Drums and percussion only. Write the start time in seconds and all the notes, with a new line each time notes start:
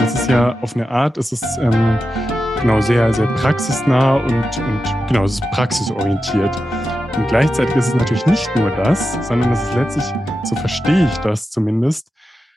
0.00 high conga, low agogo
0.16 high conga, low agogo
0.29 high conga, low agogo
1.43 low agogo
1.71 low agogo
2.15 high conga, low agogo
2.29 low conga
2.57 low agogo
3.14 low agogo
3.30 high conga
3.43 low conga
3.59 high conga
3.71 low agogo
4.01 low agogo
4.43 high conga, low agogo
4.58 low conga
4.84 low agogo
5.42 low agogo
5.59 high conga
5.71 low conga
5.87 high conga
5.99 low agogo
6.28 low agogo
6.72 high conga, low agogo
6.85 low conga
7.14 low agogo
7.71 low agogo
7.87 high conga
7.99 low conga
8.15 high conga
8.28 low agogo
8.56 low conga, low agogo
8.85 high conga
9.00 high conga, low agogo
9.13 low conga
9.41 low agogo
9.99 low agogo
10.15 high conga
10.28 low conga
10.43 high conga
10.56 low agogo
10.85 low agogo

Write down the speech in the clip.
das ist ja auf eine Art, es ist ähm, genau sehr, sehr praxisnah und, und genau, es ist praxisorientiert. Und gleichzeitig ist es natürlich nicht nur das, sondern es ist letztlich, so verstehe ich das zumindest,